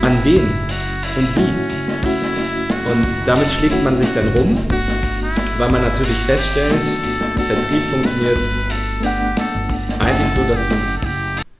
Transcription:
Already playing: upright bass F#1, reed electric piano A3 C#4 E4 F#4, muted trumpet E4
0.03 snare, open hi-hat
0.36 upright bass F#1, muted trumpet E4, kick, open hi-hat
0.69 muted trumpet F#4, open hi-hat
1.03 muted trumpet E4, open hi-hat
1.35 upright bass A1, reed electric piano A3 C#4 E4 F#4, muted trumpet C#4, snare, open hi-hat
1.69 upright bass F#1, open hi-hat
1.88 snare
2.00 reed electric piano A3 C#4 E4, kick, open hi-hat
2.04 muted trumpet E4, reed electric piano F#4
2.22 snare
2.36 snare, open hi-hat
2.69 muted trumpet F#4, snare, open hi-hat
2.88 snare
3.03 upright bass F#1, kick, open hi-hat
3.36 muted trumpet A4, open hi-hat
3.67 reed electric piano A3 C#4 E4, open hi-hat
3.71 muted trumpet E4, reed electric piano F#4
4.03 muted trumpet F#4, snare, open hi-hat
4.21 upright bass F#1
4.36 kick, open hi-hat
4.55 snare
4.67 upright bass G1, reed electric piano A3 B3 D4, kick, open hi-hat
4.72 muted trumpet F#4, reed electric piano F#4
4.88 snare
5.03 kick, open hi-hat
5.23 muted trumpet E4
5.36 snare, open hi-hat
5.70 upright bass G1, muted trumpet E4, kick, open hi-hat
6.03 muted trumpet F#4, open hi-hat
6.36 muted trumpet G4, open hi-hat
6.69 upright bass B1, reed electric piano A3 B3 D4 F#4, muted trumpet A4, snare, open hi-hat
7.03 upright bass G1, open hi-hat
7.21 snare
7.34 reed electric piano A3 B3 D4, muted trumpet A4, kick, open hi-hat
7.40 reed electric piano F#4
7.54 snare
7.71 snare, open hi-hat
8.03 muted trumpet B4, snare, open hi-hat
8.22 snare
8.36 upright bass G1, kick, open hi-hat
8.70 muted trumpet A4, open hi-hat
9.00 reed electric piano A3 B3, muted trumpet G4, open hi-hat
9.04 reed electric piano D4 F#5
9.37 muted trumpet A4, snare, open hi-hat
9.55 upright bass G1
9.70 kick, open hi-hat
9.89 snare
10.00 upright bass F#1, reed electric piano A3 C#4 E4, kick, open hi-hat
10.05 muted trumpet A4, reed electric piano F#5
10.22 snare
10.36 kick, open hi-hat
10.56 muted trumpet G4
10.70 snare, open hi-hat
10.97 muted trumpet A4
11.02 upright bass F#1, muted trumpet G4, kick, open hi-hat
11.37 muted trumpet A4, open hi-hat

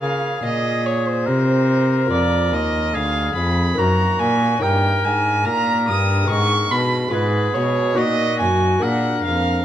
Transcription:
Already playing: lute C#3 A#3 F4 A#4, cello C#3, violin F5
0.00 oboe G#4
0.43 lute A#2, cello A#2, violin D#5
0.86 violin C#5
1.08 violin C5
1.26 cello C3, lute C3, oboe A#4
2.06 cello F2, lute A#3 F4 A#4
2.11 lute F2, violin D5
2.51 cello D#2, lute D#2, violin D#5
2.93 cello D2, lute D2, oboe G#4, violin F5
3.35 cello F2, lute F2, violin B5
3.74 cello F#2, lute A#3 D#4 A#4, oboe F#4
3.78 lute F#2, violin A#5
4.19 cello A#2, lute A#2, violin G#5
4.58 cello G2, lute C#4 D#4 A#4
4.62 lute G2, oboe A#4, violin G5
5.03 cello G#2, lute G#2, violin G#5
5.45 cello A#2, lute A#2, oboe A#4, violin A#5
5.88 cello G2, lute G2, violin D#6
6.24 lute G#3 B3 D#4
6.29 cello G#2, lute G#2 G#4, violin C#6
6.71 cello B2, lute B2, violin B5
7.08 lute G#3 B3 F4
7.12 cello G#2, lute G#2 G#4, oboe G#4, violin B4
7.54 cello B2, lute B2, violin C#5
7.93 cello A#2, lute A#3 D#4 F#4, oboe F#4
7.97 lute A#2, violin D#5
8.40 cello F#2, lute F#2, violin G#5
8.79 cello A#2, lute A#3 D4 G#4, oboe A#4, violin F#5
8.84 lute A#2
9.24 cello F2, lute F2, violin F5

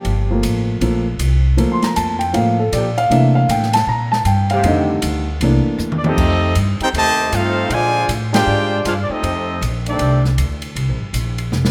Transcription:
Already playing: trombone section F3 A#3 D4 G4, grand piano A5
0.05 upright bass G1, ride
0.30 grand piano F3 A3 A#3
0.43 upright bass A1, hi-hat pedal, ride
0.81 upright bass A#1, grand piano F3 A3 A#3, ride
1.19 upright bass C2, hi-hat pedal, ride
1.57 upright bass D2, grand piano F3 A3 A#3, ride
1.72 grand piano C6
1.82 grand piano A#5, muted upright bass stroke, snare, ride
1.96 upright bass F2, grand piano A5, hi-hat pedal, ride
2.19 grand piano G5, ride
2.33 upright bass A2, grand piano F3 A3 A#3 F5, ride
2.59 grand piano A4
2.72 upright bass A#2, trombone section F3 A#3 D4 G4, grand piano D5, hi-hat pedal, ride
2.98 grand piano F5, ride
3.10 upright bass C3, grand piano E3 A3 A#3 D4 E5, ride
3.35 grand piano F5
3.49 upright bass A2, grand piano G5, hi-hat pedal, ride
3.63 snare
3.73 grand piano A5, snare, ride
3.87 upright bass A#2, grand piano A#5
4.12 grand piano A5, snare
4.25 upright bass G2, grand piano G5, hi-hat pedal, ride
4.50 trombone section C3 A3 C4 G4, grand piano F5, ride
4.63 upright bass F2, grand piano D3 D#3 G3 A3 D#5, ride
5.02 upright bass D2, hi-hat pedal, ride
5.41 upright bass C2, grand piano E3 A3 A#3 D4, ride
5.66 muted upright bass stroke
5.78 upright bass E2, hi-hat pedal
5.92 mid tom
5.97 trumpet section D5
6.04 trombone section F2 D#3 A3 C4 D#4 G4, trumpet section C4 G4 A4 D#5, mid tom
6.17 upright bass F2, kick, crash
6.55 upright bass G2, hi-hat pedal, ride
6.80 trombone section C4 D#4 G4, trumpet section D#4 A4 C5 G5, muted upright bass stroke, ride
6.93 upright bass D#2, trombone section C3 D#3 A3, trumpet section G4 C5 D#5, ride
6.97 trumpet section A5
7.32 upright bass G2, trombone section A3 C4 F4, trumpet section D#4 A4 C5 F5, hi-hat pedal, ride
7.70 upright bass A#2, trombone section D3 F3 G#3, trumpet section F4 C5 D5 G#5, ride
8.09 upright bass A2, hi-hat pedal, ride
8.33 trombone section G#3 D4 G4, trumpet section F4 C5 D5 G5, snare, ride
8.47 upright bass G#2
8.85 upright bass G2, trombone section G#3 D4 F4, trumpet section D4 G#4 C5 F5, hi-hat pedal, ride
9.02 trumpet section D5
9.09 trombone section A3 C4 D#4, trumpet section C4 G4 A4 D#5, muted upright bass stroke
9.23 upright bass F2, ride
9.61 upright bass A#1, hi-hat pedal, ride
9.86 trombone section D#3 A3 D4, trumpet section C4 G4 A4 D5, ride
9.99 upright bass C2, ride
10.25 snare
10.38 upright bass D2, hi-hat pedal, ride
10.62 ride
10.75 upright bass C2, ride
10.89 upright bass A#1
11.00 upright bass G1
11.13 upright bass A#1, hi-hat pedal, ride
11.38 ride
11.52 upright bass F1, snare
11.65 snare

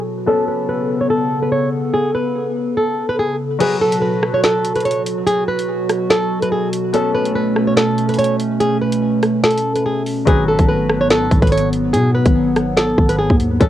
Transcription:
Already playing: ambient pad B2 F#3 F#4, felt piano F#3 F#4 B4
0.26 ambient pad C#3 B3 A4, felt piano B3 C#4 A4, nylon-string guitar A4
0.48 nylon-string guitar B4
0.69 nylon-string guitar B4
1.01 nylon-string guitar C#5
1.10 nylon-string guitar A4
1.42 nylon-string guitar B4
1.52 nylon-string guitar C#5
1.94 nylon-string guitar G#4
2.15 nylon-string guitar B4
2.77 nylon-string guitar A4
3.09 nylon-string guitar B4
3.19 nylon-string guitar G#4
3.59 ambient pad B2 F#3 F#4, felt piano F#3 F#4 B4, nylon-string guitar G#4, closed hi-hat, crash
3.82 nylon-string guitar A4
3.92 closed hi-hat
4.02 nylon-string guitar B4
4.23 cross-stick
4.34 nylon-string guitar C#5
4.44 nylon-string guitar A4, snare, closed hi-hat
4.65 closed hi-hat
4.76 nylon-string guitar B4, closed hi-hat
4.81 closed hi-hat
4.85 nylon-string guitar C#5, closed hi-hat
4.91 closed hi-hat
5.06 closed hi-hat
5.27 nylon-string guitar G#4, closed hi-hat
5.48 nylon-string guitar B4
5.59 closed hi-hat
5.89 cross-stick, closed hi-hat
6.10 nylon-string guitar A4, snare, closed hi-hat
6.42 nylon-string guitar B4, closed hi-hat
6.52 nylon-string guitar G#4
6.73 closed hi-hat
6.93 ambient pad A3 C#4, felt piano B3 C#4 A4, nylon-string guitar A4, closed hi-hat
7.15 nylon-string guitar B4
7.26 closed hi-hat
7.35 nylon-string guitar B4
7.56 cross-stick
7.67 nylon-string guitar C#5
7.77 nylon-string guitar A4, snare, closed hi-hat
7.98 closed hi-hat
8.09 nylon-string guitar B4, closed hi-hat
8.14 closed hi-hat
8.19 nylon-string guitar C#5, closed hi-hat
8.24 closed hi-hat
8.40 closed hi-hat
8.60 nylon-string guitar G#4, closed hi-hat
8.81 nylon-string guitar B4
8.92 closed hi-hat
9.23 cross-stick, closed hi-hat
9.44 nylon-string guitar A4, snare, closed hi-hat
9.51 closed hi-hat
9.58 closed hi-hat
9.76 nylon-string guitar B4, closed hi-hat
9.86 nylon-string guitar G#4
10.06 open hi-hat
10.25 808-style bass G#1, ambient pad G#2 F#3 B3, felt piano F#3 F#4 B4, nylon-string guitar G#4, kick, closed hi-hat
10.48 nylon-string guitar A4
10.59 808-style bass G#1, kick, closed hi-hat
10.69 nylon-string guitar B4
10.90 cross-stick
11.01 nylon-string guitar C#5
11.10 nylon-string guitar A4, snare, closed hi-hat
11.31 808-style bass G#1, kick, closed hi-hat
11.42 808-style bass G#1, nylon-string guitar B4, kick, closed hi-hat
11.47 closed hi-hat
11.52 nylon-string guitar C#5, closed hi-hat
11.58 closed hi-hat
11.73 closed hi-hat
11.93 808-style bass B2, nylon-string guitar G#4, closed hi-hat
12.15 nylon-string guitar B4
12.26 808-style bass G#1, kick, closed hi-hat
12.56 cross-stick, closed hi-hat
12.77 nylon-string guitar A4, snare, closed hi-hat
12.98 808-style bass G#1, kick
13.09 nylon-string guitar B4, closed hi-hat
13.19 nylon-string guitar G#4
13.30 808-style bass D#2, kick
13.40 closed hi-hat
13.60 808-style bass A1, ambient pad A2 C#3, felt piano B3 C#4 A4, nylon-string guitar A4, kick, closed hi-hat

